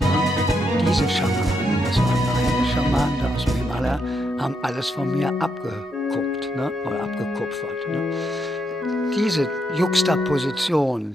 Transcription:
0.00 double bass section F#2, timpani F#2, cello section B3, viola section D#4 B4, violin section D#5 B5, flute section B5, concert bass drum, snare
0.12 double bass section F#2, viola section D#4 B4
0.25 snare
0.36 double bass section F#2, viola section D#4 B4, snare
0.48 double bass section F#2, cello section G#3, viola section D#4 B4, violin section B4 G#5, flute section G#5, concert bass drum, snare
0.60 double bass section F#2, viola section B3 F#4
0.67 cello section A#3, flute section A#5, violin section A#5
0.73 double bass section F#2, viola section D#4 B4
0.83 double bass section F#2, cello section G#3, viola section D#4 B4, violin section G#5, flute section G#5, snare
0.97 double bass section F#2, cello section F#3, viola section C#4 A#4, violin section A#4 F#5, flute section F#5, concert bass drum, snare
1.23 double bass section F#2, viola section A#3 F#4
1.35 double bass section F#2, viola section C#4 A#4
1.47 double bass section F#2, cello section F#3, viola section C#4 A#4, violin section C#5 F#5, flute section F#5, concert bass drum, snare
1.59 double bass section F#2, viola section A#3 F#4, violin section G#5
1.64 cello section G#3, flute section G#5
1.71 double bass section F#2, viola section C#4 A#4
1.79 cello section A#3, violin section A#5, flute section A#5
1.84 double bass section F#2, viola section C#4 A#4, snare
1.95 double bass section B1, timpani B2, cello section B3, viola section D#4 B4, violin section D#5 B5, flute section B5, concert bass drum, snare
2.09 double bass section B1, viola section D#4 B4
2.34 double bass section B1, viola section D#4 B4
2.47 double bass section B1, viola section D#4 B4, concert bass drum, snare
2.60 double bass section B1, viola section B3 F#4
2.71 double bass section B1, viola section D#4 B4
2.85 double bass section B1, viola section D#4 B4
2.97 double bass section B1, viola section D#4 B4, concert bass drum, snare
3.21 double bass section B1, viola section B3 F#4
3.34 double bass section B1, viola section D#4 B4
3.46 double bass section B1, viola section D#4 B4, concert bass drum, snare
3.59 double bass section B1, viola section B3 F#4
3.72 double bass section B1, viola section D#4 B4
3.84 double bass section B1, viola section D#4 B4
3.96 french horn section B3, clarinet F#4, oboe D#5, flute section F#5
4.97 french horn section F#3
5.92 french horn section C#4, clarinet G#4, oboe C#5, flute section F5
6.89 french horn section G#3
7.86 french horn section E3, flute section E5
8.82 french horn section B3, oboe B4
9.78 french horn section F#3, clarinet F#4, flute section D#5

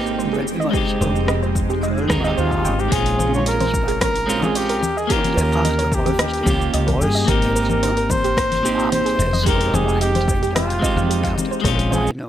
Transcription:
Already playing: fretless electric bass G#1, ambient pad G#3 C4 G4, clean electric guitar A#3 C4 D#4 G4
0.07 shaker
0.19 synth arpeggio sound C5, shaker
0.33 synth arpeggio sound G#4, shaker
0.46 fretless electric bass F1, ambient pad F3 G#3 D#4, shaker
0.60 synth arpeggio sound D#5, shaker
0.71 clean electric guitar G#3 C4, synth arpeggio sound G4, kick, shaker
0.75 clean electric guitar D#4 G4
0.89 shaker
1.01 fretless electric bass F1, synth arpeggio sound C5, shaker
1.16 shaker
1.28 synth arpeggio sound D#5, cross-stick, shaker
1.42 synth arpeggio sound C5, shaker
1.55 kick, shaker
1.70 synth arpeggio sound G4, shaker
1.83 synth arpeggio sound D#5, shaker
1.98 shaker
2.08 fretless electric bass D#2, clean electric guitar G#3 C4 D#4 A#4, synth arpeggio sound G#4, kick, cross-stick, shaker
2.21 clean electric guitar G#3 C4, synth arpeggio sound D#5, shaker
2.25 clean electric guitar D#4 G4
2.37 fretless electric bass D#2, muted trumpet F4, synth arpeggio sound C5, shaker
2.51 synth arpeggio sound D#5, kick, shaker
2.65 fretless electric bass G#1, synth arpeggio sound G5, shaker
2.79 synth arpeggio sound G4, muted trumpet G4, shaker
2.89 fretless electric bass A#1, clean electric guitar G#3 C4, synth arpeggio sound G#4, muted trumpet G#4, kick, open hi-hat, shaker
2.93 clean electric guitar C#4 F4
3.06 open hi-hat, shaker
3.19 synth arpeggio sound C5, low conga, shaker
3.34 muted trumpet C#5, shaker
3.46 muted trumpet A#4, synth arpeggio sound C#5, open hi-hat, shaker
3.60 synth arpeggio sound C5, open hi-hat, low conga, shaker
3.74 kick, shaker
3.88 synth arpeggio sound G#4, open hi-hat, shaker
4.01 muted trumpet A#4, synth arpeggio sound C#5, kick, cross-stick, open hi-hat, low conga, shaker
4.16 open hi-hat, shaker
4.26 clean electric guitar G#3 C4 C#4 F4, synth arpeggio sound G#4, shaker
4.42 muted trumpet G#4, low conga, shaker
4.55 muted trumpet G4, synth arpeggio sound C#5, open hi-hat, shaker
4.69 synth arpeggio sound A#4, open hi-hat, shaker
4.83 fretless electric bass D#2, low conga, shaker
4.97 muted trumpet G#4, synth arpeggio sound D#5, shaker
5.07 clean electric guitar A#3 C#4, synth arpeggio sound G4, kick, open hi-hat, shaker
5.11 clean electric guitar F4 G4, muted trumpet A#4
5.24 open hi-hat, low conga, shaker
5.37 fretless electric bass D#2, synth arpeggio sound C#5, shaker
5.53 shaker
5.64 synth arpeggio sound D#5, open hi-hat, low conga, shaker
5.78 synth arpeggio sound C#5, open hi-hat, shaker
5.92 muted trumpet G4, kick, shaker
6.06 synth arpeggio sound G4, open hi-hat, low conga, shaker
6.19 muted trumpet G4, synth arpeggio sound D#5, cross-stick, open hi-hat, shaker
6.34 open hi-hat, shaker
6.43 fretless electric bass C#2, clean electric guitar A#3 C#4, synth arpeggio sound G4, kick, low conga, shaker
6.48 clean electric guitar F4 G4
6.61 shaker
6.74 fretless electric bass C#2, synth arpeggio sound D#5, open hi-hat, shaker
6.88 synth arpeggio sound A#4, kick, open hi-hat, low conga, shaker
7.01 fretless electric bass G2, muted trumpet G#4, shaker
7.15 synth arpeggio sound D#5, shaker
7.25 fretless electric bass G#1, clean electric guitar A#3 C4, synth arpeggio sound G4, muted trumpet A#4, kick, open hi-hat, low conga, shaker
7.29 clean electric guitar D#4 G4
7.42 open hi-hat, shaker
7.55 synth arpeggio sound A#4, shaker
7.70 muted trumpet A#4, low conga, shaker
7.83 synth arpeggio sound C5, open hi-hat, shaker
7.97 synth arpeggio sound A#4, open hi-hat, shaker
8.10 muted trumpet C5, kick, low conga, shaker
8.24 synth arpeggio sound G4, open hi-hat, shaker
8.37 synth arpeggio sound C5, kick, cross-stick, open hi-hat, shaker
8.52 open hi-hat, low conga, shaker
8.63 clean electric guitar A#3 C4 D#4 G4, synth arpeggio sound G4, shaker
8.80 shaker
8.92 synth arpeggio sound C5, muted trumpet C5, open hi-hat, low conga, shaker
9.06 synth arpeggio sound G#4, open hi-hat, shaker
9.19 fretless electric bass F1, shaker
9.33 synth arpeggio sound D#5, low conga, shaker
9.43 clean electric guitar G#3 C4, synth arpeggio sound G4, kick, open hi-hat
9.47 clean electric guitar D#4 G4, muted trumpet A#4, shaker
9.61 open hi-hat, shaker
9.73 fretless electric bass F1, muted trumpet G#4, synth arpeggio sound C5, low conga, shaker
9.89 shaker
10.01 muted trumpet G4, synth arpeggio sound D#5, open hi-hat, shaker
10.15 synth arpeggio sound C5, open hi-hat, low conga, shaker
10.28 kick, shaker
10.43 synth arpeggio sound G4, open hi-hat, shaker
10.55 muted trumpet F4, synth arpeggio sound D#5, cross-stick, open hi-hat, low conga, shaker
10.70 open hi-hat, shaker
10.79 clean electric guitar G#3 C4, synth arpeggio sound D#5, kick
10.83 clean electric guitar D#4 G4, shaker
10.96 fretless electric bass F2, synth arpeggio sound F5, low conga, shaker
11.10 synth arpeggio sound G4, open hi-hat, shaker
11.24 synth arpeggio sound F5, kick, open hi-hat, shaker
11.38 low conga, shaker
11.51 synth arpeggio sound C5, shaker
11.61 fretless electric bass A#1, clean electric guitar G#3 C4, synth arpeggio sound G#4, kick, open hi-hat
11.66 clean electric guitar C#4 F4, shaker
11.79 open hi-hat, shaker
11.92 muted trumpet G#4, synth arpeggio sound C5, low conga, shaker
12.07 shaker

